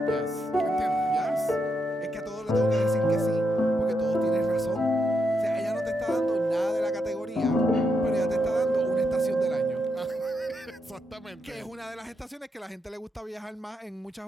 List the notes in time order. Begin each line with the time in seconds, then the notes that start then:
Already playing: D3 A3 D4 D5
0.08 A4
0.53 F#4 F#5
0.60 E5
0.69 F#5
1.25 E5
1.49 A4 D5
2.49 A2 C5
3.03 E3
3.16 D5
3.22 C5
3.58 A3
3.90 B4
3.95 C5
4.14 E4
4.75 C4 E5
5.75 D5
6.08 E4 C5
7.36 A1
7.42 E2
7.48 E3
7.53 A3 C5
7.63 C4
7.68 A4